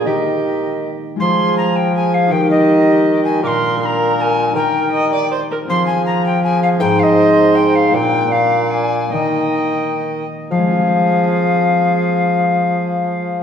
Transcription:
0.03 D#3 A#3 D#4 G4 D#5
1.16 F3 G#3 F4 G#4 C6
1.20 F3 G#4
1.57 A#5
1.76 G5
1.94 G#4 G#5
2.14 F5
2.27 D#4 G4 A#4
2.31 D#3 G4 G5
2.50 D#5
3.24 G#5
3.39 A#2 D4 F4 A#4
3.43 A#4 C6 D6
3.77 D4 F4 A#4 C6
3.85 A#5
4.17 G#5 A#5
4.50 D#4 G4 A#4
4.55 D#3 A#4 G5
4.92 D#5
5.13 D5
5.32 C5
5.51 A#4
5.65 F3 C4 F4 G#4
5.69 F3 C6
5.86 G#5
6.06 A#5
6.25 G5
6.43 G#4 G#5
6.62 F5
6.77 C4 D#4 G#4 C5 G5
6.81 G#2
6.99 D#5 F5
7.55 G5
7.75 F5
7.89 A#2 A#3 D4 F4
7.94 A#2 D5 G5
8.28 A#3 D4 F4 D5 F5
8.70 G#5
9.09 D#3 A#3 D#4 D#5 G5
9.14 D#3
10.51 F3 G#4 F5
10.58 G#3
10.65 C4
10.72 F4
10.79 G#4
10.86 C5

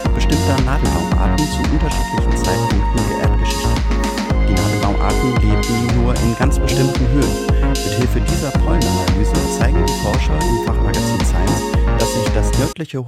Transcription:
Already playing: F5
0.04 F#1 F#3 A#3 C#4 F4 A#4 A#5, kick
0.32 F#2, open hi-hat
0.58 F#1, kick, snare
0.84 C#2 F#3 A#3 C#4 F4 G#4, open hi-hat
1.12 F#2, kick
1.25 F#2
1.38 open hi-hat
1.52 C#2
1.64 C#2, kick, snare
1.91 F#1, open hi-hat
2.16 A#1 G#3 A#3 C#4 F4 G#4 A#4 C#5, kick
2.31 snare
2.44 A#2, open hi-hat
2.70 A#1, kick, snare
2.96 G#1 G#3 A#3 C#4 F4 G#4, open hi-hat
3.24 G#2, kick
3.50 open hi-hat
3.64 A#1
3.76 kick, snare
3.90 G#3 A#3 C#4 F4 C#5, snare
4.04 snare, open hi-hat
4.18 snare
4.29 G#1 G#3 C4 D#4 F#4 C5 F#5 C6, kick
4.57 G#2, open hi-hat
4.83 G#1 A#4, kick, snare
5.09 F#1 G#3 C4 D#4 F#4 G#4 A#4, open hi-hat
5.36 G#2, kick
5.50 G#2 G#4
5.63 open hi-hat
5.77 F#2
5.89 F#2, kick, snare
6.16 C#2 C5 F5, open hi-hat
6.41 C#2 G#3 C4 C#4 F4 C5, kick
6.69 C#3 F4, open hi-hat
6.95 C#2 A#4, kick, snare
7.10 A#4
7.21 G#1 G#3 C4 C#4 F4 G#4 A#4, open hi-hat
7.49 kick
7.63 C#3
7.75 open hi-hat
7.89 G#2
8.01 G#2, kick, snare
8.28 C#2, open hi-hat
8.54 F#1 F#3 A#3 C#4 F4 A#4 A#5, kick
8.82 F#2, open hi-hat
9.08 F#1 A#4, kick, snare
9.33 C#2 F#3 A#3 C#4 F4 G#4, open hi-hat
9.61 F#2, kick
9.75 F#2 G#4
9.88 open hi-hat
10.02 C#2
10.14 C#2, kick, snare
10.41 F#1 F4, open hi-hat
10.55 G#4
10.66 A#1 G#3 A#3 C#4 F4 G#4 A#4 C#5, kick
10.94 A#2, open hi-hat
11.20 A#1, kick, snare
11.46 G#1 G#3 A#3 C#4 F4 G#4, open hi-hat
11.74 A#4, kick
11.87 A#2
12.00 C5, open hi-hat
12.14 G#2 C5
12.26 G#2, kick, snare
12.53 A#1, open hi-hat

